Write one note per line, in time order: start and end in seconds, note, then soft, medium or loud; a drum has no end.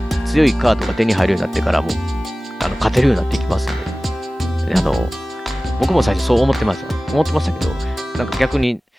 0.00 1.17 A#3 medium
0.00 0.45 D4 medium
0.00 0.81 G4 medium
0.11 0.93 A#1 loud
0.11 2.97 A#2 medium
0.11 kick loud
0.11 cabasa soft
0.30 cabasa soft
0.47 1.88 D4 medium
0.47 cabasa medium
0.65 kick medium
0.65 cabasa soft
0.82 1.53 G4 medium
0.82 clap medium
0.82 cabasa soft
1.01 cabasa soft
1.10 cabasa medium
1.18 2.59 A#3 medium
1.18 kick loud
1.37 cabasa soft
1.53 1.81 D2 loud
1.53 2.24 G4 medium
1.53 cabasa soft
1.72 cabasa soft
1.89 2.09 F2 medium
1.89 3.04 D4 medium
1.89 kick loud
1.89 cabasa medium
2.08 2.21 A#1 medium
2.08 cabasa soft
2.25 3.67 G4 medium
2.25 cabasa soft
2.44 cabasa soft
2.61 2.74 F1 loud
2.61 3.04 A#3 medium
2.61 kick medium
2.61 clap medium
2.61 cabasa medium
2.79 2.93 A#1 medium
2.79 cabasa soft
2.97 3.79 C2 loud
2.97 5.82 C3 medium
2.97 kick loud
2.97 cabasa soft
3.16 cabasa soft
3.32 4.75 E4 medium
3.32 mid tom medium
3.32 cabasa medium
3.50 kick medium
3.50 cabasa soft
3.68 4.39 G4 medium
3.68 clap medium
3.68 cabasa soft
3.86 mid tom medium
3.86 cabasa soft
4.04 5.47 C4 medium
4.04 kick loud
4.04 cabasa medium
4.23 cabasa soft
4.39 4.67 E2 loud
4.39 5.11 G4 medium
4.39 mid tom medium
4.39 cabasa soft
4.58 cabasa soft
4.75 4.94 G1 medium
4.75 6.18 E4 medium
4.75 cabasa medium
4.92 5.06 C2 medium
4.92 mid tom medium
4.92 cabasa soft
5.12 6.54 G4 medium
5.12 cabasa soft
5.29 cabasa soft
5.46 5.60 G1 loud
5.46 6.90 C4 medium
5.46 clap medium
5.46 cabasa medium
5.64 5.78 C2 medium
5.64 mid tom medium
5.64 cabasa soft
5.83 6.65 C2 loud
5.83 8.63 C3 medium
5.83 kick loud
5.83 cabasa soft
6.00 mid tom medium
6.00 cabasa soft
6.19 7.61 E4 medium
6.19 cabasa medium
6.36 kick medium
6.36 cabasa soft
6.54 7.24 G4 medium
6.54 clap medium
6.54 mid tom medium
6.54 cabasa soft
6.72 cabasa soft
6.90 8.33 C4 medium
6.90 kick medium
7.08 mid tom medium
7.08 cabasa soft
7.25 7.52 E2 loud
7.25 7.96 G4 medium
7.25 cabasa soft
7.44 cabasa soft
7.61 7.81 G1 medium
7.61 8.63 E4 medium
7.61 kick medium
7.61 mid tom medium
7.61 cabasa medium
7.79 7.93 C2 medium
7.79 cabasa soft
7.97 8.63 G4 medium
7.97 cabasa soft
8.15 mid tom medium
8.15 cabasa soft
8.33 8.46 G1 loud
8.33 8.63 C4 medium
8.33 kick medium
8.33 clap medium
8.33 cabasa medium
8.51 8.63 C2 loud
8.51 cabasa soft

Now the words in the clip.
強いカードが手に入るようになってからもう、あの、勝てるようになっていきますんで。あの、僕も最初そう思ってました。思ってましたけど、なんか逆に